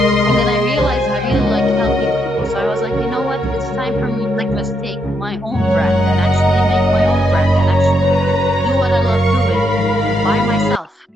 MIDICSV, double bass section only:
0, 0, Header, 1, 2, 480
1, 0, Start_track
1, 0, Key_signature, 6, "major"
1, 0, Tempo, 1029160
1, 612, Time_signature, 4, 2, 24, 8
1, 612, Tempo, 1060071
1, 2532, Tempo, 1006711
1, 3972, Tempo, 961538
1, 5061, End_track
2, 0, Start_track
2, 0, Title_t, "Double bass section"
2, 0, Program_c, 0, 48
2, 128, Note_on_c, 0, 36, 51
2, 165, Note_off_c, 0, 36, 0
2, 363, Note_on_c, 0, 36, 45
2, 400, Note_off_c, 0, 36, 0
2, 608, Note_on_c, 0, 37, 45
2, 645, Note_off_c, 0, 37, 0
2, 854, Note_on_c, 0, 37, 44
2, 891, Note_off_c, 0, 37, 0
2, 1095, Note_on_c, 0, 37, 40
2, 1131, Note_off_c, 0, 37, 0
2, 1336, Note_on_c, 0, 37, 42
2, 1372, Note_off_c, 0, 37, 0
2, 1571, Note_on_c, 0, 37, 42
2, 1608, Note_off_c, 0, 37, 0
2, 1806, Note_on_c, 0, 37, 38
2, 1842, Note_off_c, 0, 37, 0
2, 2051, Note_on_c, 0, 37, 39
2, 2087, Note_off_c, 0, 37, 0
2, 2297, Note_on_c, 0, 37, 38
2, 2333, Note_off_c, 0, 37, 0
2, 2532, Note_on_c, 0, 30, 44
2, 4434, Note_off_c, 0, 30, 0
2, 4446, Note_on_c, 0, 32, 50
2, 5061, Note_off_c, 0, 32, 0
2, 5061, End_track
0, 0, End_of_file